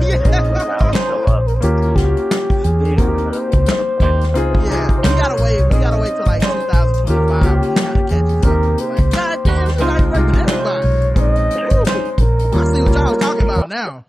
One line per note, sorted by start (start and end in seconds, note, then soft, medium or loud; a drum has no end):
0.00 0.23 B1 medium
0.00 0.11 C3 medium
0.00 0.24 C4 medium
0.00 0.26 D#4 medium
0.00 0.27 F4 medium
0.00 0.27 G#4 medium
0.00 0.14 C#5 medium
0.10 0.22 C5 medium
0.10 closed hi-hat soft
0.20 1.41 C4 medium
0.20 0.29 C#5 medium
0.25 0.56 A#1 medium
0.25 1.42 C#4 medium
0.25 1.42 D#4 medium
0.25 1.43 G#4 medium
0.25 0.95 D#5 loud
0.25 kick medium
0.25 closed hi-hat medium
0.44 closed hi-hat soft
0.60 closed hi-hat medium
0.79 0.93 G#1 medium
0.79 kick medium
0.79 closed hi-hat soft
0.93 1.15 C#4 medium
0.93 1.16 D#4 medium
0.93 1.16 G#4 medium
0.93 1.29 C5 medium
0.93 1.17 C5 medium
0.93 snare medium
0.93 clap medium
0.93 closed hi-hat medium
1.27 1.58 A#1 medium
1.27 1.39 C#5 medium
1.27 kick medium
1.27 closed hi-hat soft
1.37 1.49 C5 medium
1.47 1.57 A#4 medium
1.47 closed hi-hat soft
1.55 1.63 C5 medium
1.61 1.93 D#2 medium
1.61 1.91 A#3 medium
1.61 1.91 C#4 medium
1.61 1.92 F4 medium
1.61 1.92 G4 medium
1.61 1.97 A#4 medium
1.61 closed hi-hat medium
1.82 closed hi-hat soft
1.94 2.14 C#2 medium
1.94 2.84 A#3 medium
1.94 2.85 C#4 medium
1.94 2.85 F4 medium
1.94 2.04 F#4 medium
1.94 2.65 G4 medium
1.94 kick medium
1.94 snare soft
1.94 closed hi-hat medium
2.04 2.89 G4 medium
2.17 closed hi-hat soft
2.31 snare medium
2.31 clap medium
2.31 closed hi-hat medium
2.50 kick medium
2.50 closed hi-hat soft
2.64 2.99 E2 medium
2.64 2.99 G#4 medium
2.64 closed hi-hat medium
2.85 closed hi-hat soft
2.97 3.29 D#2 medium
2.97 4.14 A#3 medium
2.97 4.15 C4 medium
2.97 4.16 D#4 medium
2.97 3.07 F#4 medium
2.97 3.31 A#4 medium
2.97 kick medium
2.97 closed hi-hat medium
3.07 4.19 G4 medium
3.18 closed hi-hat soft
3.31 4.64 C5 medium
3.31 closed hi-hat medium
3.52 3.66 C#2 medium
3.52 kick medium
3.52 closed hi-hat soft
3.66 muted clean electric guitar stroke soft
3.66 snare medium
3.66 clap medium
3.66 closed hi-hat medium
4.00 4.36 D#2 medium
4.00 4.23 A#3 medium
4.00 4.23 D#4 medium
4.00 4.24 G4 medium
4.00 4.24 C5 medium
4.00 kick medium
4.00 closed hi-hat medium
4.21 snare soft
4.21 closed hi-hat soft
4.34 4.71 C#2 medium
4.34 4.64 C4 medium
4.34 4.65 D#4 medium
4.34 4.65 F4 medium
4.34 4.66 G#4 medium
4.34 closed hi-hat medium
4.55 kick medium
4.68 4.88 C2 medium
4.68 5.57 C3 medium
4.68 5.58 D#4 medium
4.68 5.58 F4 medium
4.68 5.59 G#4 medium
4.68 snare soft
4.68 closed hi-hat medium
4.89 kick medium
4.89 closed hi-hat soft
4.98 5.05 C5 medium
5.03 5.22 C#2 medium
5.03 5.25 G#3 medium
5.03 5.25 D#4 medium
5.03 5.25 F4 medium
5.03 5.26 C5 medium
5.03 5.73 C#5 medium
5.03 snare medium
5.03 clap medium
5.03 closed hi-hat medium
5.24 closed hi-hat soft
5.37 5.56 A#1 medium
5.37 closed hi-hat medium
5.58 5.71 C2 medium
5.58 closed hi-hat soft
5.70 6.02 A#1 medium
5.70 6.87 C4 medium
5.70 6.88 C#4 medium
5.70 6.88 D#4 medium
5.70 6.89 G#4 medium
5.70 6.39 D#5 loud
5.70 kick medium
5.70 closed hi-hat medium
5.91 closed hi-hat soft
6.06 closed hi-hat medium
6.25 6.39 G#1 medium
6.25 kick medium
6.25 closed hi-hat soft
6.39 6.62 C#4 medium
6.39 6.63 D#4 medium
6.39 6.63 G#4 medium
6.39 7.03 C5 medium
6.39 snare medium
6.39 clap medium
6.39 closed hi-hat medium
6.44 6.63 C5 medium
6.60 closed hi-hat soft
6.73 7.04 A#1 medium
6.73 kick medium
6.73 closed hi-hat medium
6.94 closed hi-hat soft
7.07 7.39 D#2 medium
7.07 7.37 A#3 medium
7.07 7.37 C#4 medium
7.07 7.38 F4 medium
7.07 7.38 G4 medium
7.07 7.40 A#4 medium
7.07 closed hi-hat medium
7.28 closed hi-hat soft
7.40 7.60 C#2 medium
7.40 8.30 A#3 medium
7.40 8.30 C#4 medium
7.40 8.31 F4 medium
7.40 8.12 G4 medium
7.40 8.32 G4 medium
7.40 kick medium
7.40 closed hi-hat medium
7.63 closed hi-hat soft
7.76 snare medium
7.76 clap medium
7.76 closed hi-hat medium
7.95 kick medium
8.09 8.41 E2 medium
8.09 8.44 G#4 medium
8.09 closed hi-hat medium
8.29 closed hi-hat soft
8.42 8.75 D#2 medium
8.42 9.60 A#3 medium
8.42 9.60 C4 medium
8.42 9.61 D#4 medium
8.42 9.62 G4 medium
8.42 8.82 A#4 medium
8.42 kick loud
8.42 closed hi-hat medium
8.63 closed hi-hat soft
8.78 10.15 C5 medium
8.78 closed hi-hat medium
8.97 9.11 C#2 medium
8.97 kick medium
8.97 closed hi-hat soft
9.11 muted clean electric guitar stroke soft
9.11 snare medium
9.11 clap medium
9.11 closed hi-hat medium
9.31 closed hi-hat soft
9.45 9.81 D#2 medium
9.45 9.69 A#3 medium
9.45 9.69 D#4 medium
9.45 9.70 G4 medium
9.45 9.70 C5 medium
9.45 kick medium
9.45 closed hi-hat medium
9.66 snare soft
9.66 closed hi-hat soft
9.78 10.11 C#2 medium
9.78 10.09 G#3 medium
9.78 10.02 G#3 medium
9.78 10.10 C4 medium
9.78 10.10 D#4 medium
9.78 10.03 D#4 medium
9.78 10.03 F4 medium
9.78 10.11 F4 medium
9.78 closed hi-hat medium
9.82 10.03 C5 medium
9.99 kick medium
9.99 closed hi-hat soft
10.13 10.32 C2 medium
10.13 11.03 C3 medium
10.13 11.02 G#3 medium
10.13 11.03 D#4 medium
10.13 11.04 F4 medium
10.13 closed hi-hat medium
10.33 kick medium
10.33 closed hi-hat soft
10.48 10.71 G#3 medium
10.48 10.71 D#4 medium
10.48 10.72 F4 medium
10.48 10.72 C5 medium
10.48 11.14 C#5 loud
10.48 snare medium
10.48 clap medium
10.48 closed hi-hat medium
10.82 11.14 B1 medium
10.82 open hi-hat soft
11.02 closed hi-hat soft
11.14 11.47 A#1 medium
11.14 12.32 G#3 medium
11.14 12.33 C4 medium
11.14 12.33 C#4 medium
11.14 12.34 D#4 medium
11.14 kick loud
11.14 closed hi-hat medium
11.19 11.82 D#5 loud
11.36 closed hi-hat soft
11.51 closed hi-hat medium
11.70 11.84 G#1 medium
11.70 kick medium
11.70 closed hi-hat soft
11.85 12.08 C#4 medium
11.85 12.08 D#4 medium
11.85 12.22 C5 medium
11.85 snare medium
11.85 clap medium
11.85 closed hi-hat medium
11.89 12.09 G#4 medium
11.89 12.09 C5 medium
12.05 closed hi-hat soft
12.18 12.49 A#1 medium
12.18 13.62 A#4 medium
12.18 kick medium
12.18 closed hi-hat medium
12.39 closed hi-hat soft
12.52 12.84 D#2 medium
12.52 12.82 G3 medium
12.52 12.82 A#3 medium
12.52 12.83 C#4 medium
12.52 12.84 F4 medium
12.52 closed hi-hat medium
12.73 closed hi-hat soft
12.86 13.05 C#2 medium
12.86 13.62 G3 medium
12.86 13.62 A#3 medium
12.86 13.62 C#4 medium
12.86 13.62 F4 medium
12.86 kick medium
12.86 closed hi-hat medium
13.07 closed hi-hat soft
13.21 snare medium
13.21 clap medium
13.21 closed hi-hat medium
13.40 kick medium
13.55 13.62 E2 medium
13.55 open hi-hat soft